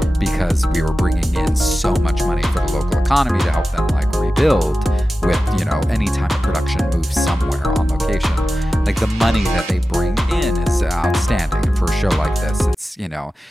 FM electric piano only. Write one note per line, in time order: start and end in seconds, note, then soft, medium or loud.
0.00 0.23 D#3 medium
0.00 0.23 D#4 medium
0.00 0.23 A#4 medium
0.00 0.23 C#5 medium
0.00 0.23 G5 medium
0.26 0.41 D#3 medium
0.26 0.41 D#4 medium
0.26 0.41 A#4 medium
0.26 0.41 C#5 medium
0.26 0.41 G5 medium
0.63 0.96 D#3 medium
0.63 0.96 D#4 medium
0.63 0.96 A#4 medium
0.63 0.96 C#5 medium
0.63 0.96 G5 medium
0.99 1.14 D#3 medium
0.99 1.14 D#4 medium
0.99 1.14 A#4 medium
0.99 1.14 C#5 medium
0.99 1.14 G5 medium
1.36 1.50 D#3 medium
1.36 1.50 D#4 medium
1.36 1.50 A#4 medium
1.36 1.50 C#5 medium
1.36 1.50 G5 loud
1.60 1.74 D#3 medium
1.60 1.74 D#4 medium
1.60 1.74 A#4 medium
1.60 1.74 C#5 medium
1.60 1.74 F5 medium
1.84 2.17 F3 medium
1.84 2.17 F4 medium
1.84 2.17 C5 medium
1.84 2.17 D#5 medium
1.84 2.17 G#5 medium
2.20 2.35 F3 medium
2.20 2.35 F4 medium
2.20 2.35 C5 medium
2.20 2.35 D#5 medium
2.20 2.35 G#5 medium
2.57 2.90 F3 medium
2.57 2.90 F4 medium
2.57 2.90 C5 medium
2.57 2.90 D#5 medium
2.57 2.90 G#5 medium
2.92 3.07 F3 medium
2.92 3.08 F4 medium
2.92 3.07 C5 medium
2.92 3.08 D#5 medium
2.92 3.08 G#5 medium
3.29 3.43 F3 medium
3.29 3.43 F4 medium
3.29 3.43 C5 medium
3.29 3.43 D#5 medium
3.29 3.43 G#5 loud
3.54 3.63 F4 medium
3.54 3.64 C5 medium
3.54 3.63 D#5 medium
3.54 3.63 G5 loud
3.78 4.11 G#3 medium
3.78 4.10 F#4 medium
3.78 4.10 C5 medium
3.78 4.10 D#5 medium
3.78 4.10 G#5 medium
4.13 4.28 G#3 medium
4.13 4.28 F#4 medium
4.13 4.28 C5 medium
4.13 4.28 D#5 medium
4.13 4.28 G#5 medium
4.50 4.83 G#3 medium
4.50 4.83 F#4 medium
4.50 4.83 C5 medium
4.50 4.83 D#5 medium
4.50 4.83 G#5 medium
4.86 5.01 G#3 medium
4.86 5.01 F#4 medium
4.86 5.01 C5 medium
4.86 5.01 D#5 medium
4.86 5.01 G#5 loud
5.23 5.37 G#3 medium
5.23 5.37 F#4 medium
5.23 5.37 C5 medium
5.23 5.37 D#5 medium
5.23 5.37 G#5 loud
5.47 5.57 F#4 medium
5.47 5.57 C5 medium
5.47 5.57 D#5 medium
5.47 5.57 F#5 loud
5.71 6.04 C#3 medium
5.71 6.04 F4 medium
5.71 6.04 C5 medium
5.71 6.04 C#5 medium
5.71 6.04 G#5 medium
6.07 6.22 C#3 medium
6.07 6.22 F4 medium
6.07 6.22 C5 medium
6.07 6.22 C#5 medium
6.07 6.22 G#5 medium
6.44 6.77 C#3 medium
6.44 6.77 F4 medium
6.44 6.77 C5 medium
6.44 6.77 C#5 medium
6.44 6.77 G#5 medium
6.79 6.95 C#3 medium
6.79 6.95 F4 medium
6.79 6.95 C5 medium
6.79 6.95 C#5 medium
6.79 6.95 G#5 loud
7.17 7.30 C#3 loud
7.17 7.30 F4 medium
7.17 7.30 C5 medium
7.17 7.30 C#5 medium
7.17 7.30 G#5 loud
7.41 7.55 C#3 medium
7.41 7.55 F4 medium
7.41 7.55 C5 medium
7.41 7.55 C#5 medium
7.41 7.55 F5 medium
7.65 7.98 D#3 medium
7.65 7.98 D#4 medium
7.65 7.98 A#4 medium
7.65 7.98 C#5 medium
7.65 7.98 G5 medium
8.00 8.15 D#3 medium
8.00 8.16 D#4 medium
8.00 8.16 A#4 medium
8.00 8.16 C#5 medium
8.00 8.16 G5 medium
8.38 8.70 D#3 medium
8.38 8.70 D#4 medium
8.38 8.70 A#4 medium
8.38 8.70 C#5 medium
8.38 8.70 G5 medium
8.73 8.88 D#3 medium
8.73 8.88 D#4 medium
8.73 8.88 A#4 medium
8.73 8.88 C#5 medium
8.73 8.88 G5 medium
9.21 9.37 D#3 medium
9.21 9.37 D#4 medium
9.21 9.37 A#4 medium
9.21 9.37 C#5 medium
9.21 9.36 G5 medium
9.45 9.61 F3 medium
9.45 9.61 D#4 medium
9.45 9.61 A#4 medium
9.45 9.61 C#5 medium
9.45 9.61 G5 loud
9.94 10.09 F3 medium
9.94 10.09 F4 medium
9.94 10.09 C5 medium
9.94 10.09 D#5 medium
9.94 10.09 G#5 medium
10.31 10.64 F3 medium
10.31 10.64 F4 medium
10.31 10.64 C5 medium
10.31 10.64 D#5 medium
10.31 10.64 G#5 medium
10.67 10.82 F3 medium
10.67 10.82 F4 medium
10.67 10.82 C5 medium
10.67 10.82 D#5 medium
10.67 10.82 G#5 medium
11.04 11.18 F3 medium
11.04 11.18 F4 medium
11.04 11.18 C5 medium
11.04 11.18 D#5 medium
11.04 11.17 G#5 loud
11.28 11.38 F4 medium
11.28 11.38 C5 medium
11.28 11.38 D#5 medium
11.28 11.38 G5 medium
11.52 11.85 G#3 medium
11.52 11.85 F#4 medium
11.52 11.85 C5 medium
11.52 11.85 D#5 medium
11.52 11.85 G#5 medium
11.87 12.03 G#3 medium
11.87 12.03 F#4 medium
11.87 12.03 C5 medium
11.87 12.03 D#5 medium
11.87 12.03 G#5 medium
12.25 12.57 G#3 medium
12.25 12.57 F#4 medium
12.25 12.57 C5 medium
12.25 12.57 D#5 medium
12.25 12.57 G#5 medium
12.60 12.74 G#3 medium
12.60 12.74 F#4 medium
12.60 12.74 C5 medium
12.60 12.74 D#5 medium
12.60 12.74 G#5 loud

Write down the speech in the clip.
because we were bringing in so much money for the local economy to help them like rebuild with you know anytime a production moves somewhere on location like the money that they bring in is outstanding and for a show like this it's you know